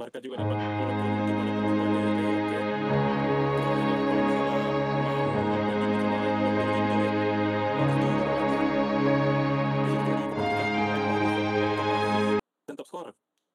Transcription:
0.36 harp G#2, cello section G#2, grand piano G#2, viola section G#3 D#4, violin section G#4 C5
0.80 harp C4
1.22 harp D#4
1.63 grand piano D#4 C5, harp G#4
2.06 harp C5
2.47 harp D#4
2.87 grand piano C#2, cello section C#3, harp C#3, violin section C#5
3.29 harp C#4
3.69 harp D#4
4.11 grand piano D#4 C#5, harp G#4
4.51 harp C#5
4.93 harp D#4
5.33 cello section G#2, harp G#2, grand piano G#2, viola section G#3 D#4, violin section G#4 C5
5.75 harp C4
6.16 harp D#4
6.56 grand piano D#4 C5, harp G#4
6.96 harp C5
7.37 harp D#4
7.78 grand piano C#2, harp C#3, cello section C#3, violin section C#5
8.20 harp C#4
8.62 harp D#4
9.04 grand piano D#4 C#5, harp G#4
9.49 harp C#5
9.93 harp D#4
10.35 harp G#2, cello section G#2, grand piano G#2, viola section G#3 D#4, violin section G#4 C5 F5
10.78 grand piano G#3, harp G#4, violin section G5
11.20 harp D#4, grand piano D#4
11.60 harp G#4, grand piano C5, violin section G#5
12.02 harp C4, grand piano G#4

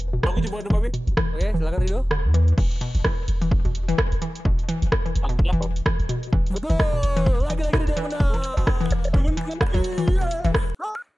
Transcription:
Already playing: sub bass E1
0.00 closed hi-hat
0.13 synth arpeggio sound B2
0.23 kick, cross-stick
0.37 sub bass E1, synth arpeggio sound E3
0.47 closed hi-hat
0.60 closed hi-hat
0.70 sub bass E1, synth arpeggio sound E3, kick
0.94 synth arpeggio sound B2, closed hi-hat
1.07 sub bass E1, closed hi-hat
1.17 synth arpeggio sound E3, kick, cross-stick
1.40 sub bass E1, closed hi-hat
1.54 synth arpeggio sound E3
1.77 sub bass E1, synth arpeggio sound B2
1.88 closed hi-hat
2.11 synth arpeggio sound D3, cross-stick
2.25 sub bass E2
2.34 synth arpeggio sound E3, closed hi-hat
2.48 closed hi-hat
2.58 sub bass E1, synth arpeggio sound E3, kick, crash
2.71 closed hi-hat
2.81 synth arpeggio sound B2, closed hi-hat
2.95 sub bass E1, closed hi-hat
3.04 synth arpeggio sound E3, kick, cross-stick
3.28 sub bass E1, closed hi-hat
3.42 synth arpeggio sound E3, closed hi-hat
3.51 kick
3.65 sub bass E1, synth arpeggio sound B2, closed hi-hat
3.75 closed hi-hat
3.88 synth arpeggio sound E3, closed hi-hat
3.98 kick, cross-stick
4.12 sub bass E1, closed hi-hat
4.22 synth arpeggio sound E3, closed hi-hat
4.35 closed hi-hat
4.45 sub bass E1, synth arpeggio sound B2, kick
4.59 closed hi-hat
4.69 synth arpeggio sound E3, closed hi-hat
4.82 sub bass E1, closed hi-hat
4.92 kick, cross-stick
5.06 synth arpeggio sound E3, closed hi-hat
5.16 sub bass E1, closed hi-hat
5.29 synth arpeggio sound B2, closed hi-hat
5.39 kick
5.53 sub bass E1, synth arpeggio sound E3, closed hi-hat
5.62 closed hi-hat
5.76 closed hi-hat
5.86 synth arpeggio sound E3, kick, cross-stick
5.99 sub bass E1, closed hi-hat
6.09 synth arpeggio sound B2, closed hi-hat
6.23 closed hi-hat
6.33 sub bass E1, synth arpeggio sound E3, kick
6.46 closed hi-hat
6.56 closed hi-hat
6.70 sub bass E1, synth arpeggio sound E3, closed hi-hat
6.79 kick, cross-stick
6.93 synth arpeggio sound B2
7.03 sub bass E1, closed hi-hat
7.17 synth arpeggio sound E3, closed hi-hat
7.26 kick
7.40 sub bass E1, closed hi-hat
7.50 synth arpeggio sound E3, closed hi-hat
7.64 closed hi-hat
7.73 synth arpeggio sound B2, kick, cross-stick
7.87 sub bass E1, closed hi-hat
7.97 synth arpeggio sound E3, closed hi-hat
8.10 closed hi-hat
8.20 sub bass E1, kick
8.34 synth arpeggio sound E3, closed hi-hat
8.44 closed hi-hat
8.57 sub bass E1, synth arpeggio sound B2, closed hi-hat
8.67 kick, cross-stick
8.80 synth arpeggio sound E3, closed hi-hat
8.90 sub bass E1, closed hi-hat
9.04 closed hi-hat
9.14 synth arpeggio sound E3, kick
9.27 sub bass E1, closed hi-hat
9.37 synth arpeggio sound E3, closed hi-hat
9.51 closed hi-hat
9.61 kick, cross-stick
9.74 sub bass B1, synth arpeggio sound F#3, closed hi-hat
9.84 closed hi-hat
9.98 synth arpeggio sound E3, closed hi-hat
10.08 sub bass E1, kick
10.21 synth arpeggio sound B2, closed hi-hat
10.31 closed hi-hat
10.45 sub bass E1, synth arpeggio sound E3, closed hi-hat
10.54 kick, cross-stick

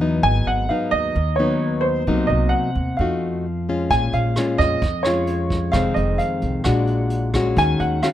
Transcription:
Already playing: upright bass E2, nylon-string guitar E3
0.01 nylon-string guitar F#3 B3 D#4
0.22 upright bass G#1, nylon-string guitar G#2, grand piano G#5
0.46 upright bass G#1, grand piano F#5
0.69 nylon-string guitar F#3 B3 D#4, grand piano F5
0.91 upright bass D#2, grand piano D#5
1.15 upright bass D#2, nylon-string guitar D#3
1.36 nylon-string guitar F#3 B3, grand piano C#5
1.40 nylon-string guitar D#4
1.81 grand piano C5
2.07 upright bass C2, nylon-string guitar C3 F#3 A#3 D#4
2.27 upright bass C2, grand piano D#5
2.49 grand piano F#5
2.75 upright bass D#2
2.97 upright bass F2, nylon-string guitar F3 A3 D#4, grand piano F5
3.01 nylon-string guitar F#4
3.69 nylon-string guitar G#3 C#4 F4
3.90 upright bass A#1, nylon-string guitar A#2, grand piano G#5, kick, closed hi-hat
4.13 upright bass A#1, grand piano F5, closed hi-hat
4.36 nylon-string guitar G#3 C#4 F4, cross-stick, closed hi-hat
4.58 upright bass F2, grand piano D#5, kick, closed hi-hat
4.82 upright bass F2, nylon-string guitar F2, kick, closed hi-hat
5.03 nylon-string guitar G#3 C#4 F4, grand piano C#5, cross-stick, closed hi-hat
5.27 closed hi-hat
5.50 kick, closed hi-hat
5.72 upright bass F1, nylon-string guitar F2 D#3 G#3 C4, grand piano F5, kick, cross-stick, closed hi-hat
5.94 upright bass F1, grand piano D#5, closed hi-hat
6.18 grand piano F5, closed hi-hat
6.42 upright bass C2, closed hi-hat
6.64 upright bass A#1, nylon-string guitar A#2 G#3 D4 F#4, grand piano F#5, kick, cross-stick, closed hi-hat
6.87 closed hi-hat
7.10 closed hi-hat
7.34 nylon-string guitar G#3 C#4 F#4, kick, cross-stick, closed hi-hat
7.56 upright bass D#2, nylon-string guitar D#3, grand piano G#5, kick, closed hi-hat
7.80 upright bass D#2, grand piano F#5, closed hi-hat
8.03 nylon-string guitar G#3 C#4 F#4, grand piano F5, cross-stick, closed hi-hat

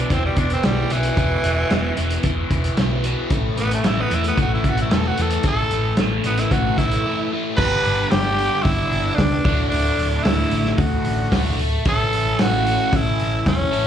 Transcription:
Already playing: overdriven electric guitar B2 E3
0.00 tenor saxophone D4
0.10 picked electric bass E1, overdriven electric guitar E2 B2 E3, tenor saxophone C4, kick, closed hi-hat
0.26 tenor saxophone G3
0.36 picked electric bass E1, overdriven electric guitar E2 B2 E3, tenor saxophone D4, kick, closed hi-hat
0.50 tenor saxophone C4, closed hi-hat
0.63 picked electric bass B1, overdriven electric guitar E2 B2 E3, tenor saxophone G3, snare, closed hi-hat
0.90 picked electric bass B1, overdriven electric guitar E2 B2 E3, tenor saxophone E3, closed hi-hat
1.03 closed hi-hat
1.17 picked electric bass E1, overdriven electric guitar E2 B2 E3, kick, closed hi-hat
1.44 picked electric bass E1, overdriven electric guitar E2 B2 E3, closed hi-hat
1.70 picked electric bass E1, overdriven electric guitar E2 B2 E3, snare, closed hi-hat
1.97 picked electric bass E1, overdriven electric guitar E2 B2 E3, closed hi-hat
2.10 closed hi-hat
2.23 picked electric bass E1, overdriven electric guitar E2 B2 E3, kick, closed hi-hat
2.50 picked electric bass E1, overdriven electric guitar E2 B2 E3, kick, snare, closed hi-hat
2.64 closed hi-hat
2.77 picked electric bass B1, overdriven electric guitar E2 B2 E3, snare, closed hi-hat
3.04 overdriven electric guitar E2 B2 E3, closed hi-hat
3.30 picked electric bass A1, overdriven electric guitar A2 E3 A3, kick, closed hi-hat
3.57 picked electric bass A1, overdriven electric guitar A2 E3 A3, tenor saxophone B3, closed hi-hat
3.71 tenor saxophone A3, closed hi-hat
3.84 picked electric bass A1, overdriven electric guitar A2 E3 A3, tenor saxophone E4, snare, closed hi-hat
4.01 tenor saxophone B3
4.09 picked electric bass E2, overdriven electric guitar A2 E3 A3, closed hi-hat
4.15 tenor saxophone E4
4.24 tenor saxophone B3, closed hi-hat
4.36 picked electric bass A1, overdriven electric guitar A2 E3 A3, kick, closed hi-hat
4.41 tenor saxophone F#4
4.54 tenor saxophone E4
4.64 picked electric bass A1, overdriven electric guitar A2 E3 A3, kick, closed hi-hat
4.68 tenor saxophone F#4
4.77 closed hi-hat
4.81 tenor saxophone E4
4.90 picked electric bass E1, overdriven electric guitar A2 E3 A3, tenor saxophone A4, snare, closed hi-hat
5.08 tenor saxophone F#4
5.17 picked electric bass E2, overdriven electric guitar A2 E3 A3, closed hi-hat
5.22 tenor saxophone A4
5.30 closed hi-hat
5.43 picked electric bass A1, overdriven electric guitar A2 E3 A3, kick, closed hi-hat
5.48 tenor saxophone A4
5.71 picked electric bass A1, overdriven electric guitar A2 E3 A3, closed hi-hat
5.97 picked electric bass A1, overdriven electric guitar A2 E3 A3, snare, closed hi-hat
6.24 picked electric bass A1, overdriven electric guitar A2 E3 A3, tenor saxophone B3, closed hi-hat
6.38 tenor saxophone E4, closed hi-hat
6.51 picked electric bass A1, overdriven electric guitar A2 E3 A3, tenor saxophone F#4, kick, closed hi-hat
6.78 picked electric bass A1, overdriven electric guitar A2 E3 A3, tenor saxophone E4, kick, snare, closed hi-hat
6.91 closed hi-hat
7.05 overdriven electric guitar A2 E3 A3
7.32 overdriven electric guitar A2 E3 A3
7.57 picked electric bass G1, overdriven electric guitar G2 D3 G3 B3 D4, tenor saxophone B4, kick, crash
7.62 overdriven electric guitar G4
7.85 picked electric bass G1, open hi-hat
8.11 picked electric bass G1, tenor saxophone G4, snare, open hi-hat
8.39 open hi-hat
8.63 picked electric bass G1, tenor saxophone E4, kick, open hi-hat
8.92 picked electric bass G1, open hi-hat
9.15 picked electric bass C#2, tenor saxophone D4, kick, snare, open hi-hat
9.45 picked electric bass D1, overdriven electric guitar D2 A2 D3 A3 F#4, kick, open hi-hat
9.69 picked electric bass D1, tenor saxophone D4, open hi-hat
9.99 picked electric bass D1, open hi-hat
10.23 picked electric bass D1, tenor saxophone E4, snare, open hi-hat
10.51 picked electric bass A1, open hi-hat
10.65 snare
10.72 tenor saxophone E4
10.77 picked electric bass D1, tenor saxophone F#4, kick, open hi-hat
11.05 picked electric bass A1, open hi-hat
11.32 picked electric bass D1, overdriven electric guitar D2 A2 D3 A3, kick, snare, open hi-hat
11.36 overdriven electric guitar F#4
11.58 picked electric bass D1, open hi-hat
11.85 picked electric bass A1, overdriven electric guitar A2 E3 A3 C#4 E4, tenor saxophone A4, kick, open hi-hat
11.90 overdriven electric guitar A4
12.13 picked electric bass A1, open hi-hat
12.39 picked electric bass A1, tenor saxophone F#4, snare, open hi-hat
12.67 open hi-hat
12.93 picked electric bass A1, tenor saxophone E4, kick, open hi-hat
13.19 picked electric bass A1, open hi-hat
13.46 picked electric bass E2, tenor saxophone C#4, kick, snare, open hi-hat
13.72 picked electric bass A1, overdriven electric guitar E3 A3 C#4 E4 A4, open hi-hat
13.77 overdriven electric guitar A2

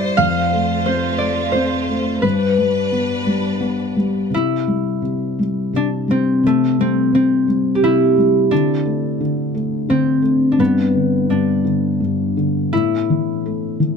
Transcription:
Already playing: felt piano G2 G3 E4, string section G3 E4 C5, harp C5 D5
0.17 felt piano F2, string section A3 F4, harp F5
0.53 felt piano A3
0.86 felt piano C4, harp C5
1.18 felt piano A3, harp D5
1.52 felt piano C4, harp C5
1.89 felt piano A3
2.22 felt piano G2, string section G3 D4 B4, harp B4
2.58 felt piano G3
2.92 felt piano B3
3.27 felt piano G3
3.61 felt piano B3
3.97 felt piano G3
4.30 felt piano C3
4.34 harp E4
4.68 felt piano G3
5.02 felt piano C3
5.39 felt piano G3
5.73 felt piano C3, harp D4
6.08 felt piano G3, harp C4
6.43 felt piano C3, harp A3
6.79 felt piano G3, harp C4
7.13 felt piano C3, harp C4
7.48 felt piano G3
7.75 harp G4
7.82 felt piano C3, harp E4
8.18 felt piano G3
8.51 felt piano D3, harp D4
8.86 felt piano A3
9.21 felt piano D3
9.54 felt piano A3
9.88 felt piano D3, harp C4
10.22 felt piano A3
10.52 harp D4
10.59 felt piano G2, harp B3
10.94 felt piano D3
11.29 felt piano G2, harp D4
11.65 felt piano D3
12.00 felt piano G2
12.37 felt piano D3
12.73 felt piano A2, harp E4
13.10 felt piano E3
13.46 felt piano A3
13.80 felt piano E3

